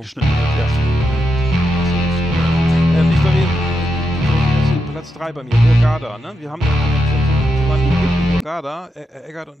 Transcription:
0.22 picked electric bass D1, distorted electric guitar D2
1.01 picked electric bass C2, distorted electric guitar C3
1.52 picked electric bass F1, distorted electric guitar F2
2.32 picked electric bass E1, distorted electric guitar E2
3.12 picked electric bass D1, distorted electric guitar D2
3.41 picked electric bass F1, distorted electric guitar F2
4.21 picked electric bass D1, distorted electric guitar D2
5.52 picked electric bass A#1, distorted electric guitar A#2
6.62 picked electric bass D1, distorted electric guitar D2
7.41 picked electric bass C2, distorted electric guitar C3
7.90 picked electric bass F1, distorted electric guitar F2

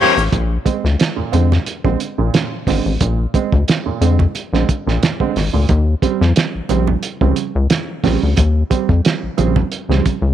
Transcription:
Already playing: upright piano F5
0.00 overdriven electric guitar G3 C#4 F4 C5, horn section A#3 G4 C#5, snare, open hi-hat
0.17 analog synth bass A1, muted overdriven electric guitar stroke, shaker
0.32 analog synth bass A#1, upright piano A#2, kick, closed hi-hat, muted conga
0.65 upright piano G#3 C4, kick, closed hi-hat, muted conga
0.84 analog synth bass D2, snare
0.99 upright piano G#3 C4, snare, closed hi-hat
1.16 analog synth bass F2, upright piano A#2
1.32 analog synth bass F2, upright piano D3 G#3 C4, closed hi-hat, muted conga, high conga
1.52 snare, high conga, low conga
1.66 closed hi-hat, muted conga
1.84 analog synth bass A#1, upright piano D3 G#3 C4, kick
2.00 closed hi-hat
2.18 analog synth bass A#1, upright piano A#2
2.34 upright piano A#2, snare, closed hi-hat, high conga
2.67 analog synth bass G#1, upright piano D3 G#3 C4, kick, snare, open hi-hat, low conga
2.85 analog synth bass A1, upright piano G#3 C4
3.01 analog synth bass A#1, upright piano A#2, kick, closed hi-hat, muted conga
3.34 upright piano G#3 C4, kick, closed hi-hat, muted conga
3.52 analog synth bass D2, kick
3.68 upright piano G#3 C4, snare, closed hi-hat, muted conga
3.86 analog synth bass F2, upright piano A#2
4.01 analog synth bass F2, upright piano D3 G#3 C4, closed hi-hat
4.19 kick, high conga, low conga
4.35 closed hi-hat, muted conga
4.53 analog synth bass A#1, upright piano D3 G#3 C4, snare
4.69 kick, closed hi-hat
4.87 analog synth bass A#1, upright piano A#2, snare
5.03 snare, closed hi-hat, high conga
5.20 upright piano D3 G#3 C4, kick
5.36 analog synth bass G#1, snare, open hi-hat, muted conga, low conga
5.53 analog synth bass D2, upright piano A#2
5.69 analog synth bass D#2, kick, closed hi-hat
6.02 upright piano G3 C4, kick, closed hi-hat, muted conga
6.21 analog synth bass F2, snare
6.36 upright piano G3 C4, snare, closed hi-hat
6.55 analog synth bass A#1
6.69 analog synth bass A#1, upright piano C#3 F3 G3 C4, closed hi-hat, muted conga, high conga
6.87 high conga, low conga
7.03 closed hi-hat, muted conga
7.21 analog synth bass C#2, upright piano C#3 F3 G3 C4, kick
7.36 closed hi-hat, muted conga
7.55 analog synth bass C#2
7.70 snare, closed hi-hat, muted conga, high conga
8.04 analog synth bass A#1, upright piano C#3 F3 G3 C4, kick, snare, open hi-hat, low conga
8.22 analog synth bass D2, upright piano G3 C4
8.36 analog synth bass D#2, kick, closed hi-hat, muted conga, low conga
8.70 upright piano G3 C4, kick, closed hi-hat, muted conga
8.89 analog synth bass F2, kick
9.05 upright piano G3 C4, snare, closed hi-hat
9.23 analog synth bass A#1
9.37 analog synth bass A#1, upright piano C#3 F3 G3 C4, closed hi-hat, muted conga, high conga
9.56 kick, high conga, low conga
9.72 closed hi-hat
9.89 analog synth bass C#2, upright piano C#3 F3 G3 C4, snare
10.06 kick, closed hi-hat
10.22 analog synth bass C#2

